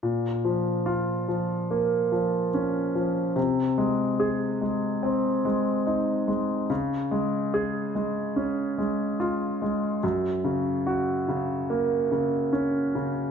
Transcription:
\new Staff \with { instrumentName = "Grand piano" } { \clef bass \time 4/4 \key bes \minor \tempo 4 = 72 bes,8 f8 f'8 f8 bes8 f8 des'8 f8 | c8 aes8 aes'8 aes8 c'8 aes8 ees'8 aes8 | des8 aes8 aes'8 aes8 des'8 aes8 f'8 aes8 | ges,8 des8 ges'8 des8 bes8 des8 des'8 des8 | }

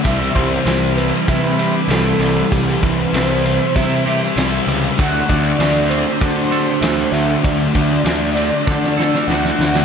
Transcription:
<<
  \new Staff \with { instrumentName = "Soft synth lead" } { \time 4/4 \key d \mixolydian \tempo 4 = 98 e''8 c''4 b'8 b'4 a'4 | g'8 b'8 c''4 e''4. r8 | fis''8 d''4 c''8 c''4. e''8 | d''2. fis''4 | }
  \new Staff \with { instrumentName = "Clean electric guitar" } { \time 4/4 \key d \mixolydian g4 e'4 e'8 g'8 e'8 g8 | g4 e'4 e'8 g'8 e'8 g8 | fis4 d'8 c'8 d'8 a'8 d'8 fis8 | fis4 d'8 c'8 d'8 a'8 d'8 fis8 | }
  \new Staff \with { instrumentName = "Distorted electric guitar" } { \time 4/4 \key d \mixolydian <c g c'>8 <g c'>8 <c g c'>8 <g c'>4 <g c'>8 <c g c'>4 | <c g c'>8 <g c'>8 <c g c'>8 <g c'>4 <g c'>8 <c g c'>4 | <d a d'>8 <a d'>8 <d a d'>8 <a d'>4 <a d'>8 <d a d'>4 | <d a d'>8 <a d'>8 <d a d'>8 <a d'>4 <a d'>8 <d a d'>4 | }
  \new Staff \with { instrumentName = "Overdriven electric guitar" } { \time 4/4 \key d \mixolydian <c e g c' e'>1~ | <c e g c' e'>1 | <d a c' fis'>1~ | <d a c' fis'>1 | }
  \new Staff \with { instrumentName = "Picked electric bass" } { \clef bass \time 4/4 \key d \mixolydian c,8 c,8 c,4 c4 c,8 c,8 | c,8 c,8 c,4 c4 c,8 cis,8 | d,8 d,8 d,4 d4 d,8 d,8 | d,8 d,8 d,4 d4 d,8 d,8 | }
  \new DrumStaff \with { instrumentName = "Drums" } \drummode { \time 4/4 <bd cymr>8 <bd cymr>8 <cymr sn>8 cymr8 <bd cymr>8 cymr8 <cymr sn>8 cymr8 | <bd cymr>8 <bd cymr>8 <cymr sn>8 cymr8 <bd cymr>8 cymr16 sn16 <cymr sn>8 cymr8 | <bd cymr>8 <bd cymr>8 <cymr sn>8 cymr8 <bd cymr>8 cymr8 <cymr sn>8 cymr8 | <bd cymr>8 <bd cymr>8 <cymr sn>8 cymr8 <bd sn>16 sn16 sn16 sn16 sn16 sn16 sn16 sn16 | }
>>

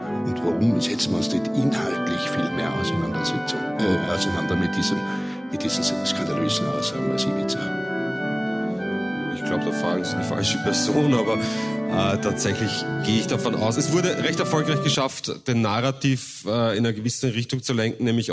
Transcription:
<<
  \new Staff \with { instrumentName = "Pipe organ" } { \time 3/4 \key g \major \tempo 4 = 96 << { r2. | g''2 fis''4 | g''2~ g''8 r8 | e''4 d''4 e''4 |
fis''2 g''4 | fis''16 a''16 g''8 fis''16 e''8 fis''16 g''8 a''16 b''16 | cis'''8 b''8 a''8 g''8 fis''4 | cis''4 e''4 d''4 | } \\ { gis'16 fis'16 e'8 d'16 c'8 d'16 e'8 fis'16 g'16 | d''4 c''4 b'8 a'8 | b'2~ b'8 r8 | r16 d'16 c'8 b16 a8 b16 c'8 d'16 e'16 |
fis'8 e'8 d'8 c'8 b4 | a4 b8 cis'8 d'4 | e'8 cis'16 d'16 e'8 fis'16 g'16 a'8 e'8 | r2. | } >> }
  \new Staff \with { instrumentName = "Pipe organ" } { \clef bass \time 3/4 \key g \major << { b4 b8 a4. | b16 c'16 b8 a16 g8 a16 b8 c'16 d'16 | e'8 d'16 c'16 b8 a8 b8 c'16 d'16 | b4 a4 g4 |
fis4 a4 r4 | d'4 cis'4 b4 | a2 cis'16 b16 a16 g16 | fis16 g16 fis8 e16 d8 e16 fis8 g16 a16 | } \\ { <gis,, gis,>8 <a,, a,>8 <b,, b,>8 <d, d>8 <c, c>8 <b,, b,>8 | <b,, b,>8 <d, d>8 <c, c>8 <e, e>8 <d, d>8 <c, c>8 | <g,, g,>2~ <g,, g,>8 r8 | <g,, g,>4 <a,, a,>8 <b,, b,>8 <c, c>4 |
<d, d>8 <b,, b,>16 <c, c>16 <d, d>8 <e, e>16 <fis, fis>16 <g, g>8 <d, d>8 | <d, d>8 <b,, b,>8 <a,, a,>4 <b,, b,>4 | <cis, cis>8 <d, d>8 <cis, cis>8 <b,, b,>8 <a,, a,>8 <cis, cis>8 | <ais,, ais,>8 <b,, b,>8 <cis, cis>8 <ais,, ais,>8 <b,, b,>8 <cis, cis>8 | } >> }
>>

